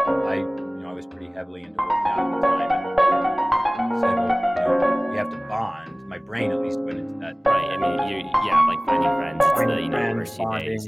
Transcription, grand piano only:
X:1
M:4/4
L:1/16
Q:"Swing" 1/4=114
K:Bbm
V:1 name="Grand piano"
B6 z6 z c' b a | g B d f g B d f g b c' a g B d f | g f e c d12 | z8 d2 f2 a2 c'2 |
d'2 b2 f2 d2 c2 A2 z4 |]
V:2 name="Grand piano" clef=bass
[D,A,C]16 | [F,G,D]2 z4 [F,G,D]2 z8 | z2 [F,G,D]2 z12 | [D,A,C]6 z4 [D,A,C]2 z4 |
z2 [D,A,C]2 z4 [D,A,C]2 z6 |]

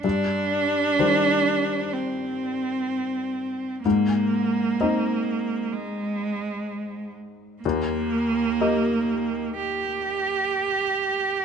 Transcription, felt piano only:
X:1
M:4/4
L:1/8
Q:1/4=63
K:Cm
V:1 name="Felt piano"
G,,2 [E,G,c]6 | A,,2 [CEe]6 | E,,2 [B,Ge]6 |]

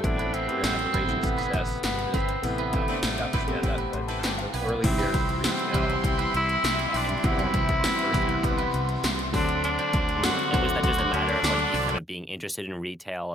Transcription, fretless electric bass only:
X:1
M:4/4
L:1/16
Q:1/4=100
K:Am
V:1 name="Fretless electric bass" clef=bass
A,,,4 A,,,2 A,,,2 A,,,2 A,,,2 G,,,2 G,,,2 | A,,,4 A,,,2 A,,,2 A,,,2 A,,,2 G,,,2 B,,,2 | [K:Clyd] C,,2 C,,3 z C,,2 C,,2 C,,2 C,,2 B,,,2 | C,,2 C,,3 z C,,2 C,,2 C,,2 C,,2 D,,2- |
D,,2 D,,3 z D,,2 D,,2 D,,2 D,,2 C,,2 |]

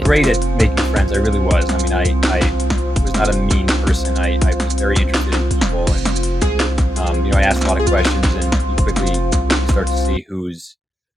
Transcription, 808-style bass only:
X:1
M:4/4
L:1/16
Q:"Swing 16ths" 1/4=165
K:Cphr
V:1 name="808-style bass" clef=bass
F,,,6 C,,8- C,,2- | C,,6 C,,8- C,,2 | F,,,6 C,,8- C,,2- | C,,6 C,,6 C,, E,,,3 |
F,,,6 C,,8- C,,2- | C,,6 C,,8- C,,2 | F,,,6 C,,8- C,,2 |]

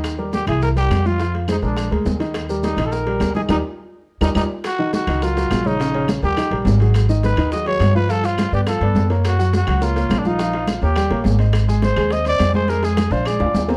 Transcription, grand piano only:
X:1
M:4/4
L:1/8
Q:1/4=209
K:Eb
V:1 name="Grand piano"
[E,Ee] [G,GB]2 [_F,_F_f]2 [G,GB]2 [=F,=F=f] | [F,Ff]2 [A,Ac] [A,AB]2 [A,AB]2 [E,Ee]- | [E,Ee] [G,GB]2 [E,Ee]2 [G,GB]2 [E,Ee] | [EGB] z4 [EGB] [EGB] z |
z [E,Ee]2 [E,Ee] [_G,_GB] [G,GB]2 [_D,_D_d] | [_D,_D_d] [D,Dd]2 [G,GB] [E,Ee] [G,GB]2 [_G,_GA]- | [_G,_GA] [E,Ee]2 [E,Ee] [G,GA] [G,GA]2 [F,Ff] | [F,Ff] [F,Ff]2 [=B,=Bd] [F,Ff] [B,Bd]2 [_B,_B_d]- |
[B,B_d] [_G,_G_g]2 [G,Gg] [B,Bd] [B,Bd]2 [F,Ff] | [F,Ff] [F,Ff]2 [B,B_d] [G,Gg] [B,Bd]2 [Cce]- | [Cce] [A,Aa]2 [A,Aa] [Cce] [Cce]2 [A,Aa] | [A,Aa] [A,Aa]2 [Ddf] [A,Aa] [Ddf]2 [B,Bc] |]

